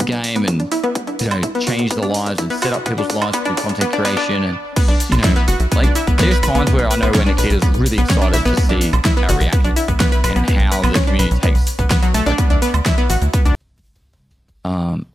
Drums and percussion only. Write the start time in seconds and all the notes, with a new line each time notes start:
0.00 kick, closed hi-hat
0.12 closed hi-hat
0.24 open hi-hat
0.36 closed hi-hat
0.48 kick, closed hi-hat
0.60 closed hi-hat
0.72 open hi-hat
0.84 closed hi-hat
0.95 kick, closed hi-hat
1.07 closed hi-hat
1.19 open hi-hat
1.31 closed hi-hat, high woodblock
1.43 kick, closed hi-hat
1.55 closed hi-hat
1.67 open hi-hat
1.79 closed hi-hat
1.91 kick, closed hi-hat
2.03 closed hi-hat
2.14 open hi-hat
2.26 closed hi-hat
2.38 kick, closed hi-hat
2.50 closed hi-hat
2.62 open hi-hat, high woodblock
2.74 closed hi-hat
2.86 kick, closed hi-hat
2.98 closed hi-hat
3.10 kick, open hi-hat
3.22 closed hi-hat, high woodblock
3.33 kick, closed hi-hat
3.45 closed hi-hat
3.57 kick, open hi-hat
3.69 closed hi-hat
3.81 kick, closed hi-hat
3.93 kick, closed hi-hat
4.05 kick, open hi-hat
4.17 kick, closed hi-hat
4.76 kick, closed hi-hat, crash, shaker
4.88 closed hi-hat
5.00 open hi-hat, shaker
5.12 closed hi-hat, high woodblock, shaker
5.24 kick, snare, closed hi-hat, shaker
5.36 closed hi-hat
5.48 open hi-hat, shaker
5.60 closed hi-hat, shaker
5.72 kick, closed hi-hat, shaker
5.84 closed hi-hat, shaker
5.95 open hi-hat, shaker
6.07 kick, closed hi-hat, shaker
6.19 kick, snare, closed hi-hat, shaker
6.31 closed hi-hat, shaker
6.43 open hi-hat, high woodblock, shaker
6.55 closed hi-hat, shaker
6.67 kick, closed hi-hat, shaker
6.79 closed hi-hat
6.91 open hi-hat, shaker
7.03 closed hi-hat, high woodblock, shaker
7.14 kick, snare, closed hi-hat, shaker
7.26 closed hi-hat
7.38 open hi-hat, shaker
7.50 closed hi-hat, shaker
7.62 kick, closed hi-hat, shaker
7.74 closed hi-hat, shaker
7.86 open hi-hat, shaker
7.98 closed hi-hat, shaker
8.10 kick, snare, closed hi-hat, shaker
8.22 closed hi-hat, shaker
8.34 open hi-hat, shaker
8.46 closed hi-hat, shaker
8.57 kick, closed hi-hat, shaker
8.69 closed hi-hat
8.81 open hi-hat, shaker
8.93 closed hi-hat, high woodblock, shaker
9.05 kick, snare, closed hi-hat, shaker
9.17 closed hi-hat
9.29 open hi-hat, shaker
9.41 closed hi-hat, shaker
9.53 kick, closed hi-hat, shaker
9.65 closed hi-hat, shaker
9.76 open hi-hat, shaker
9.88 kick, closed hi-hat, shaker
10.00 kick, snare, closed hi-hat, shaker
10.12 closed hi-hat, shaker
10.24 open hi-hat, high woodblock, shaker
10.36 closed hi-hat, shaker
10.48 kick, closed hi-hat, shaker
10.60 closed hi-hat
10.72 open hi-hat, shaker
10.83 snare, closed hi-hat, high woodblock, shaker
10.95 kick, snare, closed hi-hat, shaker
11.07 closed hi-hat
11.19 open hi-hat, shaker
11.31 closed hi-hat, shaker
11.43 kick, closed hi-hat, shaker
11.55 closed hi-hat, shaker
11.67 open hi-hat, shaker
11.79 kick, closed hi-hat, shaker
11.90 kick, snare, closed hi-hat, shaker
12.03 closed hi-hat, shaker
12.14 open hi-hat, shaker
12.26 closed hi-hat, shaker
12.38 kick, closed hi-hat, shaker
12.50 closed hi-hat
12.62 open hi-hat, shaker
12.74 closed hi-hat, high woodblock, shaker
12.86 kick, snare, closed hi-hat, shaker
12.98 closed hi-hat
13.10 open hi-hat, shaker
13.22 closed hi-hat, shaker
13.33 kick, closed hi-hat, shaker
13.45 closed hi-hat, shaker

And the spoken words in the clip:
game and you know change their lives and set up people's lives through content creation and you know like Yeah. there's times where I know when Nikita's really excited to see our reactions and how the community takes like um